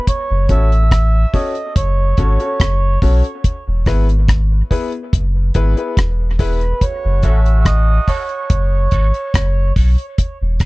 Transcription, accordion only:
0.09 C#5
0.51 E5
1.35 D#5
1.77 C#5
6.41 B4
6.83 C#5
7.24 E5
7.61 E5
7.67 D#5
8.09 C#5

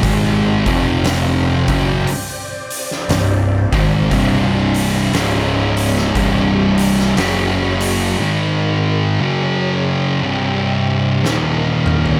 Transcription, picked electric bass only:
0.03 G#1
0.66 F1
1.69 F#1
3.09 C1
3.73 G#1
4.11 C1
5.13 C#1
6.15 C1
7.17 F#1

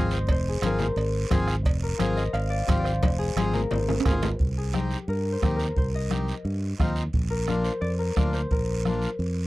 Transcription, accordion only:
Already playing: C4 F4 G#4
0.62 C4 F4 G#4
1.30 C4 F4 G#4
1.99 C4 F4 G#4
2.67 C4 F4 G4
3.37 C4 F4 G#4
4.05 C4 F4 G#4
4.73 C4 D#4 G4
5.42 C4 D#4 G4
6.10 C4 D#4 G4
6.79 C4 D#4 F4
7.48 A#3 D4 F4
8.17 A#3 D4 F4
8.85 A#3 D4 F4

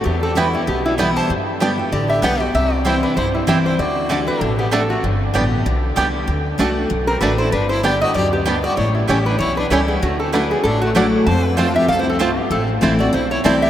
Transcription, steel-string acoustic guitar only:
0.04 E2
0.35 E3 G3 B3 E4
0.53 B3 E4
0.67 B2
0.98 E3 G3 B3 E4
1.30 G2
1.60 D3 G3 B3 G4
1.78 B3 G4
1.92 D3
2.22 D3 G3 B3 G4
2.40 B3 G4
2.55 C3
2.85 E3 G3 C4 E4
3.17 G2
3.47 E3 G3 C4 E4
3.79 D3
4.09 D3 A3 D4 F#4
4.27 D4 F#4
4.41 B2
4.73 A2
5.04 G2
5.34 D3 G3 B3 G4
5.66 D3
5.96 D3 G3 B3 G4
6.28 D3
6.58 D3 A3 D4 F#4
6.90 A2
7.21 D3 A3 D4 F#4
7.52 G2
7.83 D3 G3 B3 G4
8.14 F#2
8.46 G2
8.77 A2
9.09 E3 G3 C#4 E4
9.40 E2
9.71 E3 G3 C#4 E4
10.02 D3
10.34 F#3 A3 E4 F#4
10.52 E4 F#4
10.65 A2
10.95 F#3 A3 E4 F#4
11.27 F2
11.57 F3 A3 C4 F4
11.74 C4 F4
11.88 F2
12.20 G2
12.51 A2
12.81 E3 A3 C4 E4
12.99 C4 E4
13.13 E2
13.44 E3 A3 C4 E4

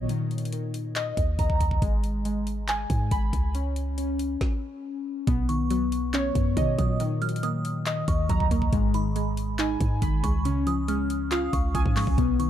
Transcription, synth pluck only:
5.27 B2
5.49 D#3
5.70 F#3
6.14 C#4
6.57 D#3
6.78 F#3
7.00 D#3
7.22 F#3
7.43 A#3
7.86 D#5
8.30 F#3
8.51 A#3
8.73 G#2
8.94 D#3
9.16 G#3
9.59 D#4
10.02 D#3
10.24 G#3
10.45 C#3
10.67 F3
10.88 G#3
11.32 F4
11.75 F3
11.96 G#3
12.18 B2
12.39 D#3

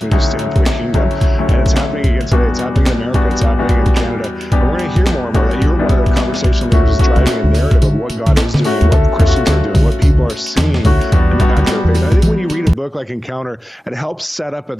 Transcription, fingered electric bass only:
6.72 D2
7.17 C#2
7.28 muted fingered electric bass stroke
7.44 D2
7.82 D3
8.10 muted fingered electric bass stroke
8.27 D3
8.54 D3
8.82 D#2
8.92 D2
9.20 E2
9.48 D2
9.75 D3
10.02 D2
10.58 E2
10.85 D2
11.13 E2
11.57 D2
11.68 muted fingered electric bass stroke
11.85 E2
12.23 E3
12.50 muted fingered electric bass stroke
12.67 E3

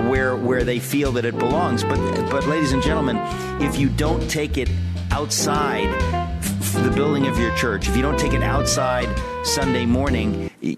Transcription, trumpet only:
Already playing: G4
1.37 A4
1.54 G4
1.81 A4
1.99 B4
2.15 A4
2.30 B4
2.45 C5
2.72 B4
2.89 A4
3.14 F4
3.33 F#4
3.60 C4
5.48 G4
5.58 G#4
5.71 A4
5.78 A#4
5.92 C5
6.01 B4
6.12 F4
6.75 G4
6.92 G#4
7.21 B4
7.38 C5
7.66 E4
7.85 G4
8.12 B4
8.29 C5
8.59 D5
8.76 D#5
9.02 C5
9.22 B4
9.47 A#4
9.66 A4

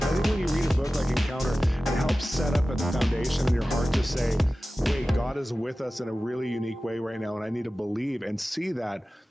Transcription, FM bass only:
0.01 F1
0.38 F1
0.84 F1
1.40 D#1
1.63 F1
2.32 F1
2.78 F2
2.92 G#1
3.24 F1
3.71 F1
4.08 F1
4.17 F1
4.77 F1
5.00 F1
5.09 F1

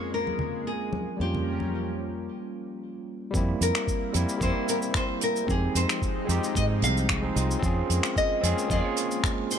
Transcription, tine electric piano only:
Already playing: G#3 C4 C#4 F4
1.17 G3 A#3
1.21 C#4 F4
3.31 G3 A#3
3.35 C4 E4
4.13 G3 A#3 C4 E4
4.38 G3 A#3
4.42 C4 E4
5.44 G#3 C4
5.49 D#4 G4
6.25 G#3 C4
6.29 D#4 G4
7.22 G#3 C4 D#4 G#4
7.34 G#3 C4 D#4 F4
7.59 C4 C#4 F4
7.66 G#4
8.41 C4 C#4 F4 G#4
8.67 A#3 C#4
8.71 F4 G#4

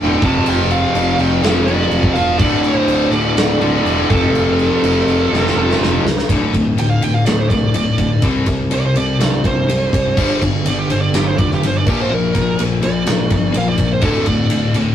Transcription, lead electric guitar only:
Already playing: G5
0.26 A5
0.49 G5
0.71 F5
1.21 G5
1.66 D5
2.13 F5
2.39 D5
2.61 C5
3.11 D5
4.10 A4
6.80 G5
6.90 F5
7.03 G5
7.14 F5
7.25 D5
7.40 C5
7.49 D5
7.76 D5
8.73 D5
8.86 C5
8.98 D5
9.46 C5
10.66 D5
10.79 G4
10.90 C5
11.01 D5
11.15 G4
11.27 C5
11.38 D5
11.55 G4
11.67 C5
11.78 D5
11.89 G4
12.01 C5
12.14 A#4
12.84 D5
13.58 F5
13.69 D5
13.93 C5
14.04 A4
14.27 D5

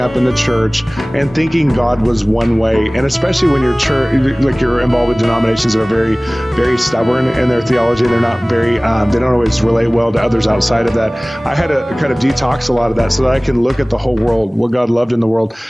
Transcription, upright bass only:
Already playing: F#1
0.30 A1
1.01 E1
1.70 F#1
2.42 C#2
3.12 B1
3.83 A1
4.53 F#1
5.11 muted upright bass stroke
5.24 A1
5.94 C#2
6.65 E2
7.34 D2
7.93 muted upright bass stroke
8.05 F#2
8.76 C#2
9.46 B1
10.05 muted upright bass stroke
10.17 B1
10.75 muted upright bass stroke
10.87 D2
11.59 E2
12.17 muted upright bass stroke
12.29 E1
12.99 F#1
13.58 muted upright bass stroke
13.70 G#1

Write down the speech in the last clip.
up in the church and thinking God was one way. And especially when you're church, like you're involved with denominations that are very, very stubborn in their theology and they're not very, um, they don't always relate well to others outside of that. I had to kind of detox a lot of that so that I can look at the whole world, what God loved in the world.